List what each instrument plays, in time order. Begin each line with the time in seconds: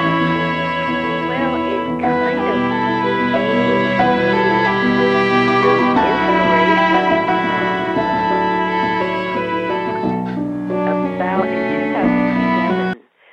Already playing: cello E3, felt piano E4, viola E4
0.00 felt piano A1 C#6, violin C#5
0.19 felt piano E2
0.35 felt piano A4 C#5
0.53 felt piano E4
0.87 felt piano E2
1.03 felt piano A4 C#5
1.21 felt piano E4
1.38 felt piano E2
1.55 felt piano E4
1.71 felt piano A4 C#5
1.87 felt piano E2
2.03 felt piano E2 F#5, cello G3, viola E4, violin B4
2.21 felt piano E4
2.37 felt piano G4 B4, violin G4
2.53 felt piano B2
2.70 violin A4
2.86 felt piano E4
3.02 felt piano G4 B4, violin B4
3.19 felt piano B2
3.33 felt piano E4 E5, violin C#5
3.51 felt piano B2
3.66 felt piano G4 B4
3.84 felt piano E4
3.99 felt piano E2 F#5, violin B4
4.17 felt piano B2
4.32 felt piano G4 B4, violin A4
4.49 felt piano E4
4.65 violin G4, felt piano B5
4.82 felt piano B2
4.98 felt piano G4 B4
5.14 felt piano E4
5.31 felt piano B2
5.47 felt piano E4 D6
5.62 felt piano G4 B4 C#6
5.79 felt piano B2 B5
5.95 felt piano D2 A5, cello F#3, viola E4, violin F#4
6.12 felt piano E4
6.27 violin E4, felt piano F#4 D5
6.44 felt piano A2
6.77 felt piano E4 G5
6.93 felt piano F#4 D5 F#5
7.10 felt piano A2 E5
7.26 cello F#3, felt piano E4 F#5, viola E4, violin F#4
7.43 felt piano A2
7.61 felt piano F#4 D5
7.79 felt piano E4
7.96 felt piano D2 E5, cello F#3, viola E4, violin A4
8.13 felt piano A2
8.30 felt piano F#4 D5
8.47 felt piano E4
8.66 violin A4
8.83 felt piano A2
9.00 felt piano F#4 D5, violin C#5
9.17 felt piano E4
9.35 felt piano A2, violin B4
9.52 felt piano E4
9.69 felt piano F#4 D5, violin A4
9.87 felt piano A2
10.03 felt piano B1
10.37 cello F#3, felt piano D4
10.70 violin D4, felt piano F#4 C#5
11.02 felt piano F#2, violin C#4
11.35 cello A3, felt piano F#4 C#5
11.69 felt piano D3
12.02 felt piano B1, cello B3, violin D4
12.36 felt piano F#2, violin E4
12.69 cello F#3, felt piano F#4 C#5, violin F#4